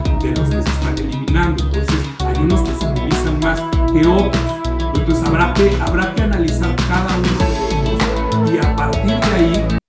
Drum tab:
CC |----------------|----------------|----------------|x---------------|
HH |xxxxxxxxxxxxxxxx|xxxxxxxxxxxxxxxx|xxxxxxxxxxxxxxxx|xxxxxxxxxxxxxxxx|
CP |----------------|----------------|----------------|----x-------x---|
SD |----oo------o---|-o--o-------o---|----oo------oooo|----o-------o---|
T2 |--o-------------|--o-------------|--o-------------|--o-------------|
BD |o-------o-------|o-------o-------|o-----o-o-------|o-------o-o-----|